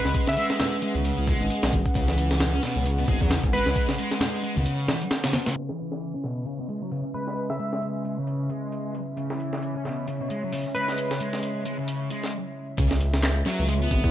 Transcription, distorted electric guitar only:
Already playing: G#3
0.28 C#3
0.38 G#3
0.83 G#3
0.96 C#3
1.28 G#3
1.95 C#3
2.09 E3
2.54 C#4
2.64 B2
2.86 C#3
2.99 B2
3.08 G#3
3.21 F#3
3.31 C#3
3.53 G#3
3.89 C#3
3.99 G#3
4.44 G#3
4.57 C#3
4.89 E3
5.25 C#3
5.47 C#3
5.56 C#3
5.69 E3
6.15 C#4
6.25 B2
6.47 C#3
6.60 B2
6.69 G#3
6.82 F#3
6.92 C#3
7.15 G#3
7.50 C#3
7.60 G#3
8.05 G#3
8.18 C#3
8.50 G#3
9.17 C#3
9.30 E3
9.76 C#4
9.86 B2
10.08 C#3
10.21 B2
10.30 G#3
10.43 F#3
10.53 C#3
10.75 G#3
11.10 C#3
11.20 G#3
11.65 G#3
11.78 C#3
12.10 G#3
12.78 C#3
13.46 F#3
13.69 G#3
13.82 B3

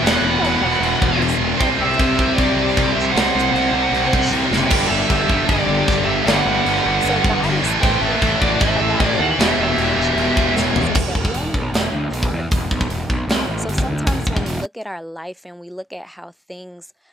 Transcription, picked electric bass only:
0.03 E1
0.22 E1
0.41 E1
0.62 E1
0.81 E1
1.02 E1
1.19 E1
1.38 E1
1.60 C2
1.78 C2
1.99 C2
2.19 C2
2.38 C2
2.57 C2
2.77 C2
2.96 C2
3.15 C2
3.35 C2
3.54 C2
3.73 C2
3.92 C2
4.13 C2
4.31 C2
4.51 F#1
4.71 G1
4.90 G1
5.10 G1
5.29 G1
5.49 G1
5.67 G1
5.88 G1
6.07 G1
6.26 G1
6.45 G1
6.66 G1
6.86 G1
7.04 G1
7.24 G1
7.44 G1
7.62 A1
7.83 A1
8.01 A1
8.22 A1
8.42 A1
8.61 A1
8.80 A1
9.00 A1
9.19 D#2
9.39 E1
9.58 E1
9.78 E1
9.97 E1
10.16 E1
10.37 E1
10.55 E1
10.74 E1
10.95 E1
11.15 E1
11.34 E1
11.54 B1
11.73 E1
11.92 D2
12.11 B1
12.31 E2
12.52 E1
12.71 B1
12.89 E1
13.09 B1
13.28 C2
13.48 A1
13.67 G1
13.87 D2
14.07 E1
14.27 E1
14.44 E1

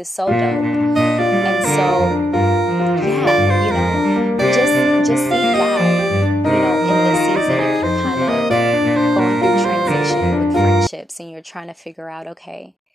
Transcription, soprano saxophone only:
0.96 D#5
1.19 D5
1.65 A#4
2.33 A#4
3.27 D5
3.50 C5
3.71 A#4
4.39 D5
5.31 F5
5.54 D#5
5.77 D5
6.46 A#4
7.36 D5
7.59 G#4
7.83 C5
8.29 D#5
8.50 D5
8.96 C5
9.20 A#4
9.42 A#4
9.65 C5
9.88 A#4
10.56 A#4

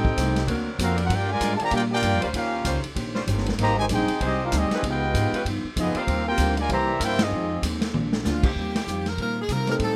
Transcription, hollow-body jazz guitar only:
0.17 A2 G3 C4 D#4
0.49 D3 A#3 C4 F#4
0.79 D3 A#3 C4 F#4
1.10 G3 D4 F4 A#4
1.40 G3 D4 F4 A#4
1.71 G3 D4 F4 A#4
2.03 G3 D4 F4 A#4
2.33 D#3 C#4 G4 C5
2.65 D#3 C#4 G4 C5
2.94 D#3 C#4 G4 C5
3.28 D#3 C#4 G4 C5
3.58 G#2 G3 C4 D#4
3.90 G#2 G3 C4 D#4
4.22 G#2 G3 C4 D#4
4.54 G#2 G3 C4 D#4
4.84 C#3 F3 B3 D#4
5.15 C#3 F3 B3 D#4
5.46 C#3 F3 B3 D#4
5.77 C#3 F3 B3 D#4
6.08 D#3 G3 C4 F4
6.39 D#3 G3 C4 F4
6.69 C3 G3 A#3 E4
7.02 C3 G3 A#3 E4
7.33 F2 D#3 G#3 C4
7.64 F2 D#3 G#3 C4
7.94 A#2 F3 G#3 D4
8.25 A#2 F3 G#3 D4
8.58 D#3 G3 C4 F4
8.89 D#3 G3 C4 F4
9.20 D#3 G3 C4 F4
9.51 D#3 G3 C4 F4
9.80 A2 G3 C4 D#4

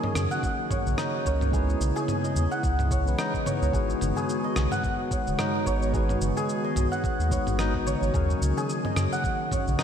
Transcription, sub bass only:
0.16 F#2
0.86 A#1
1.26 C#2
1.80 B1
2.36 E2
2.63 C#2
3.07 B1
3.62 C#2
3.74 G#1
4.01 F#1
4.56 B1
5.27 D#1
5.66 G#1
6.21 F#1
6.76 B1
7.19 D#2
7.47 G#1
8.02 G#1
8.14 D#2
8.41 C#2
8.96 F#2
9.67 A#1

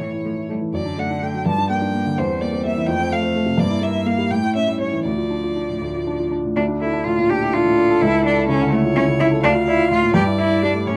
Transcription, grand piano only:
Already playing: E3 A3 E4
0.00 A2
0.13 E4
0.25 A3
0.37 E4
0.49 A3
0.61 E3
0.73 F#2
0.85 D4
0.98 A3
1.10 D4
1.22 A3
1.34 F#3
1.46 G2
1.58 D4
1.70 A#3
1.82 D4
1.94 A#3
2.06 D3
2.18 E2
2.29 C4
2.42 A#3
2.53 C4
2.65 A#3
2.77 E3
2.88 F2
3.00 C4
3.12 A3
3.23 C4
3.36 A3
3.46 C3
3.58 G2
3.70 E4
3.82 A#3
3.94 E4
4.06 A#3
4.18 G3
4.30 A2
4.43 E4
4.55 C#4
4.68 E4
4.80 C#4
4.92 E3
5.05 D2
5.18 F4
5.30 D4
5.44 F4
5.56 D4
5.69 A2
5.82 D2
5.95 F4
6.07 D4
6.19 F4
6.31 D4
6.45 A2
6.56 D2
6.68 D4
6.81 A4
6.93 D4
7.05 A2
7.18 A#2
7.30 D4
7.41 E4
7.54 D4
7.66 A2
7.78 D4
7.90 A4
8.02 C#2
8.14 E4
8.26 A4
8.38 E4
8.49 C#3
8.62 D3
8.73 E4
8.85 F4
8.96 E4
9.08 C#3
9.20 E4
9.31 A4
9.43 D2
9.55 F4
9.68 D5
9.79 F4
9.91 A2
10.03 A#2
10.14 G2
10.26 E4
10.38 E5
10.50 E4
10.63 G3
10.74 A3
10.86 A2

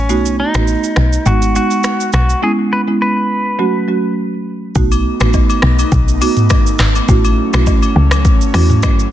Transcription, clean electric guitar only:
Already playing: C#4
0.40 D#4
1.27 F#4
1.56 F#4
2.14 F#4
2.43 G#4
2.73 B4
3.02 B4

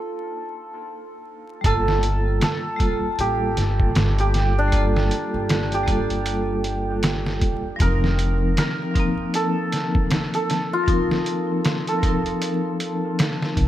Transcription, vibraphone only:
Already playing: A#3 D4 D#4 C5
1.61 G3 A#3
1.67 F4 A4
2.76 G3 A#3
2.82 F4 A4
4.68 G3 A#3
4.74 F4 A4
5.83 G3 A#3
5.89 F4 A4
7.76 F3 C4
7.82 D#4 A#4
8.91 F3 C4
8.97 A#3 D#4
10.83 F3 C4
10.89 D#4 A#4
11.99 F3 C4
12.04 D#4 A#4

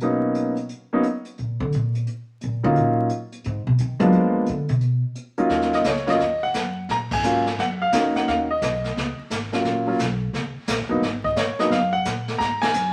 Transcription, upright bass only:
Already playing: B2
1.39 A#2
1.60 D3
1.75 A#2
2.44 A#2
2.64 D3
2.77 A#2
3.46 G#2
3.67 B2
3.80 D#3
4.00 F#3
4.15 F3
4.49 D3
4.69 B2
5.49 D#2
5.84 C#2
6.19 D#2
6.54 F#2
6.89 A#2
7.23 G#2
7.58 F#2
7.92 F2
8.27 D#2
8.62 B1
8.96 C#2
9.18 muted upright bass stroke
9.30 G#1
9.64 A#1
9.99 B1
10.33 C#2
10.56 muted upright bass stroke
10.68 A#1
10.80 F#1
10.90 D#1
11.02 G#1
11.36 G#2
11.59 muted upright bass stroke
11.70 F#2
12.05 A#2
12.40 G#2
12.74 F#2

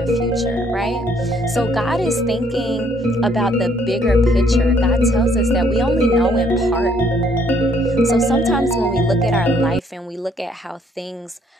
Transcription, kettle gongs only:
Already playing: A#2
0.08 A#4
0.58 B3
1.07 A#2
1.56 B3
2.06 A#4
2.56 B3
3.05 A#2
3.54 B3
4.03 A#4
4.08 A#1
4.52 B3
5.52 B3
6.00 A#4
6.51 B3
7.00 A#2
7.48 B3
7.98 A#4
8.48 B3
8.97 A#2
9.47 B3

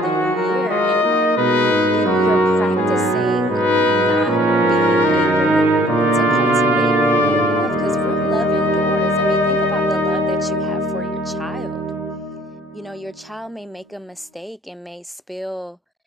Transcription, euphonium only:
0.02 D#3
0.35 F#3
0.70 G#3
1.03 A#3
1.38 G#3
2.06 F#3
4.26 F3
5.05 D#3
5.88 D3
7.69 G3

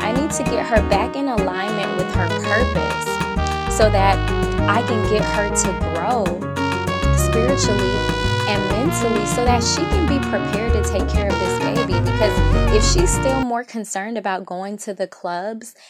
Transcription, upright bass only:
Already playing: F2
0.16 D#2
0.46 D#2
0.76 D#2
0.92 D#2
1.37 D#2
2.14 G#2
2.60 D#2
3.36 D#2
3.67 A#1
3.82 G#1
4.58 G#2
5.04 A#1
5.81 F2
6.27 F#2
7.03 C#2
7.49 G#1
8.24 G#2
8.55 B1
8.70 A#1
9.47 F2
9.92 D#2
10.68 D#2
10.99 C#2
11.14 D#2
11.91 G#1
12.37 F#1
13.13 A#1

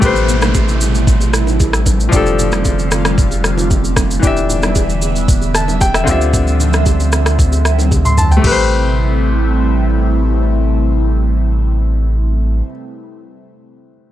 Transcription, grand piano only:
0.00 A3 G4 B4
0.06 C5
2.09 F3 D4
2.14 G4 A4
4.20 E3 D4
4.25 G4 E5
5.55 A5
5.81 G5
5.95 E5
6.04 D3 C4 F4
6.09 G4 E5
8.05 C6
8.18 A5
8.32 G5
8.37 A3
8.42 G4
8.47 B4
8.52 C5

